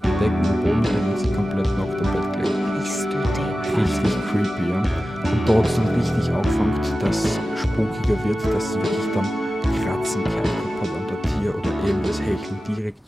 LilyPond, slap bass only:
\new Staff \with { instrumentName = "Slap bass" } { \clef bass \time 4/4 \key d \major \tempo 4 = 75 e,8 r16 d,16 b,,16 r2 r8. | r8. d,16 b,,16 r8. e,16 r16 e,8 e,,8. r16 | d,8 r16 a,,16 a,,16 r2 r8. | r8. a,,16 a,,16 r8. d,16 r16 d,8. r8. | }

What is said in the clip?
Die Decken am Boden gelegen und sie komplett nackt am Bett gelegen. Bist du deppert. Richtig creepy, ja. Und da hat es dann richtig angefangen, dass spukiger wird, dass sie wirklich dann Kratzen gehört hat an der Tier oder eben das Hecheln direkt.